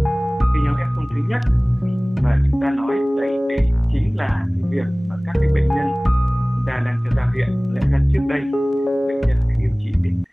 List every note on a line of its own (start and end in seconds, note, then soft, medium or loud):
0.00 0.40 A#1 medium
0.00 0.40 G#2 medium
0.00 0.40 F3 medium
0.00 0.40 A#4 medium
0.05 0.40 G#5 medium
0.40 1.01 B1 medium
0.40 2.17 D#6 medium
0.75 2.17 B1 medium
1.10 2.16 A#2 medium
1.46 1.77 B1 medium
1.82 2.17 F#3 medium
2.17 2.47 C#2 loud
2.53 3.58 C#4 medium
2.88 3.58 G#4 loud
3.22 3.57 C#5 medium
3.58 4.05 A#1 loud
3.58 6.05 A#1 medium
3.92 6.04 G#2 medium
4.29 4.59 F2 medium
4.63 6.05 F3 medium
5.35 5.65 C#2 medium
5.35 6.05 A#4 medium
5.70 6.05 G#5 medium
6.05 6.66 B1 medium
6.05 7.82 D#6 medium
6.41 7.82 B1 medium
6.76 7.81 A#2 medium
7.11 7.41 B1 medium
7.47 7.82 F#3 medium
7.81 8.12 C#2 loud
8.18 9.23 C#4 medium
8.53 9.23 G#4 loud
8.87 9.22 C#5 medium
9.23 9.70 A#1 loud
9.23 10.24 A#1 medium
9.57 10.24 G#2 medium
9.93 10.24 F2 medium